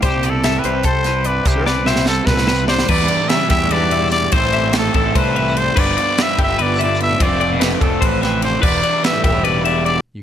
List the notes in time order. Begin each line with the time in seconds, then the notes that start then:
Already playing: G3 G4
0.02 C2 C3 D4 G4 C5, kick, closed hi-hat
0.14 E4
0.23 D5, closed hi-hat
0.30 A4
0.44 G4 E5, snare, closed hi-hat
0.59 B4
0.64 C2 G3 C5, closed hi-hat
0.83 C2 A4 C5, kick, closed hi-hat
1.04 E4 B4, snare, closed hi-hat
1.24 G2 B4 D5, closed hi-hat
1.45 C2 C3 E4 G4 C5, kick, closed hi-hat
1.66 B4 D5, snare
1.86 G4 C5 E5, snare
1.96 snare
2.06 G3 A4 C5, snare
2.26 C2 B2 A4 B4, kick, snare
2.37 snare
2.48 C3 B4, snare
2.68 D3 C5 D5, snare
2.79 snare
2.88 E2 E3 G3 B3 E4 B4 D5, kick, crash
3.08 D4 D5, ride
3.28 G3 G4 B4 E5, snare, ride
3.50 E2 E4 G4 E5, kick, snare, ride
3.71 E2 D4 B4 D5, ride
3.91 B2 E4 E5, ride
4.11 D4 D5, snare, ride
4.32 A1 A2 E3 A3 C4 C5, kick, ride
4.36 E4
4.53 C4 E5, ride
4.73 A3 G4 C5, snare, ride
4.78 A4
4.94 A1 E4 A4, kick, ride
5.15 C2 C4 B4 C5, kick, ride
5.36 E3 E4 E5, ride
5.56 C4 C5 D5, ride
5.75 G1 G2 D3 F3 B3 F4 B4, kick, crash
5.79 D5
5.97 B3 D5, ride
6.18 G3 B4, snare, ride
6.22 E5
6.38 G1 D4 G4, kick, ride
6.43 E5
6.48 F4
6.59 G1 B3 B4 D5, ride
6.79 D3 F4 E5, ride
6.83 D5
6.99 B3 D5 E5, ride
7.19 F1 F3 A3 C4 D4 F4 C5 D5, kick, ride
7.24 A4
7.41 D4 D5, ride
7.59 C4 G4 B4, snare, ride
7.71 A4
7.81 F1 D4 A4, kick, ride
8.01 A1 D4 B4 C5, kick, ride
8.21 C3 G4 B4 E5, snare, ride
8.35 A4
8.42 D4 C5 D5, ride
8.60 E1 E3 G3 B3 B4 D5, kick, crash
8.64 E4
8.83 D4 D5, ride
9.03 G3 G4 B4 E5, snare, ride
9.23 E1 E4 G4 E5, kick, ride
9.44 E1 D4 B4 D5, ride
9.64 B2 E4 D5 E5, ride
9.86 D4 D5, ride